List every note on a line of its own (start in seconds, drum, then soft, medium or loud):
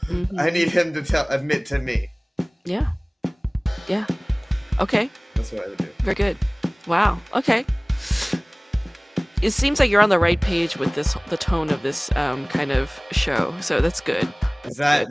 0.03 kick medium
0.13 kick medium
0.24 kick medium
0.24 open hi-hat soft
0.66 snare medium
0.66 open hi-hat soft
1.00 snare soft
1.09 kick medium
1.09 open hi-hat soft
1.52 snare loud
1.52 open hi-hat soft
1.74 kick medium
1.86 snare soft
1.95 kick medium
1.95 open hi-hat soft
2.38 snare medium
2.38 open hi-hat soft
2.81 kick medium
2.81 open hi-hat soft
3.23 snare loud
3.23 open hi-hat soft
3.44 kick medium
3.55 kick medium
3.66 kick medium
3.66 crash loud
3.78 snare soft
3.87 ride medium
4.08 snare loud
4.08 ride medium
4.20 snare soft
4.29 kick medium
4.29 ride medium
4.51 kick medium
4.51 ride medium
4.72 kick medium
4.72 ride medium
4.93 snare loud
4.93 ride medium
5.15 ride medium
5.36 kick medium
5.36 ride medium
5.57 ride medium
5.78 snare loud
5.78 ride medium
5.99 kick medium
5.99 ride medium
6.21 kick medium
6.21 ride medium
6.42 kick medium
6.42 ride medium
6.63 snare loud
6.63 ride medium
6.84 ride medium
7.05 kick medium
7.05 ride medium
7.17 snare soft
7.26 ride medium
7.47 snare loud
7.47 ride medium
7.59 snare soft
7.68 kick medium
7.68 ride medium
7.89 kick medium
7.89 ride medium
8.11 kick medium
8.11 ride medium
8.32 snare loud
8.32 ride loud
8.53 ride medium
8.73 kick loud
8.73 ride medium
8.85 snare soft
8.95 ride medium
9.16 snare loud
9.16 ride medium
9.37 kick medium
9.37 ride medium
9.59 kick medium
9.59 ride medium
9.80 kick medium
9.80 ride medium
10.02 snare medium
10.21 mid tom medium
10.32 floor tom medium
10.42 kick loud
10.42 crash loud
10.42 crash medium
10.63 crash soft
10.75 snare soft
10.85 snare loud
10.85 clap medium
10.85 crash medium
11.06 kick medium
11.06 clap medium
11.06 crash medium
11.27 crash medium
11.48 kick medium
11.48 crash medium
11.69 snare loud
11.69 clap loud
11.69 crash medium
11.91 snare soft
11.91 crash medium
12.11 kick loud
12.11 crash medium
12.33 crash medium
12.44 snare soft
12.53 snare loud
12.53 clap medium
12.53 crash medium
12.74 kick medium
12.74 crash medium
12.96 crash medium
13.16 kick medium
13.16 crash medium
13.36 snare loud
13.36 clap loud
13.36 crash medium
13.59 snare soft
13.59 crash medium
13.79 kick loud
13.79 crash medium
14.00 crash medium
14.13 snare soft
14.21 snare loud
14.21 clap loud
14.21 crash medium
14.42 kick medium
14.42 clap medium
14.42 crash soft
14.63 crash medium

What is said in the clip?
Mhm. I need him to tell admit to me. Yeah. Yeah. Okay. That's what I would do. Very good. Wow. Okay. It seems like you're on the right page with this the tone of this um kind of show. So that's good. Is that good.